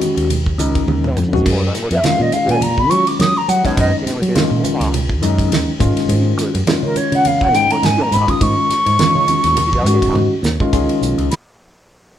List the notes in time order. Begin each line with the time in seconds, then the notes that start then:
Already playing: D#3 G#3 C#4 F#4
0.01 hi-hat pedal, ride, high conga
0.17 D#2, ride
0.30 ride, muted conga, low conga
0.46 kick
0.58 C#2 D#3 G#3 C#4 D#4, hi-hat pedal, ride
0.75 kick, ride
0.87 D#2, high tom, high conga
1.04 mid tom
1.17 F2, hi-hat pedal, mid tom
1.32 D#3 G#3 C#4 F#4, floor tom
1.45 F#2, kick, ride, crash
1.75 snare, hi-hat pedal, ride
1.91 F2 E5, ride
2.03 D#3 G#3 C#4 F4 F5, muted fingered electric bass stroke, snare, ride, muted conga, high conga
2.19 A#2 D#5
2.32 F5, muted fingered electric bass stroke, hi-hat pedal, ride
2.48 A#2 G#5, ride
2.61 A#5, ride, muted conga, high conga
2.78 B5, kick
2.90 D#3 F#3 G#3 C#4 F4 C#6, hi-hat pedal, ride
3.07 D6, ride
3.19 F#3 D#6, snare, ride, high conga
3.37 A#5
3.48 F#3 F#5, hi-hat pedal, ride
3.63 D#3 G#3 C#4 D#4 C#5, kick, snare, ride
3.77 F#2 D#5, kick, ride
4.06 muted fingered electric bass stroke, snare, hi-hat pedal, ride
4.22 F#3, ride
4.34 D#3 G#3 C#4 F4, snare, ride, muted conga, high conga
4.51 A#2
4.64 hi-hat pedal, ride, high conga
4.80 C#2, snare, ride
4.94 ride, muted conga, low conga
5.09 kick
5.22 F#2 D#3 G#3 C#4 D#4, hi-hat pedal, ride, muted conga
5.38 kick, ride
5.51 D#2, snare, ride, high conga
5.79 G#2 D#3 G#3 C#4 F4, kick, hi-hat pedal, ride
5.96 muted fingered electric bass stroke, snare, ride
6.09 G#2, ride
6.39 snare, hi-hat pedal, ride
6.54 F#2, ride
6.67 D#3 G#3 C#4 F4, muted fingered electric bass stroke, snare, ride, muted conga, high conga
6.83 C#3 A#4
6.95 C#5, muted fingered electric bass stroke, hi-hat pedal, ride
7.12 C#3 F#5, ride
7.25 F5, ride, muted conga, high conga
7.41 F#5, kick
7.53 G#2 D#3 G#3 C#4 D#4 G5, hi-hat pedal, ride, muted conga
7.70 A#5, ride
7.83 G#2 G#5, snare, ride, high conga
8.02 A#5
8.11 G#2 B5, hi-hat pedal, ride
8.27 D#3 G#3 C#4 F4 D#6, kick, ride
8.41 G#2 C#6, kick, ride
8.70 muted fingered electric bass stroke, snare, hi-hat pedal, ride
8.86 G#2, ride
8.99 D#3 G#3 C#4 F4, snare, ride, muted conga, high conga
9.15 C#3
9.28 hi-hat pedal, ride, high conga
9.44 D#2, snare, ride
9.57 ride, muted conga, low conga
9.73 kick
9.85 G#2 D#3 G#3 C#4 F#4, hi-hat pedal, ride
10.02 kick, ride
10.14 G#2, high tom, high conga
10.43 D#2, snare, hi-hat pedal
10.60 D#3 G#3 C#4 F4, kick
10.73 C#2 D#3 G#3 C#4 F4, kick, hi-hat pedal, ride
10.89 ride
11.01 B1, hi-hat pedal
11.18 C#2, ride
11.31 B5, snare, hi-hat pedal, ride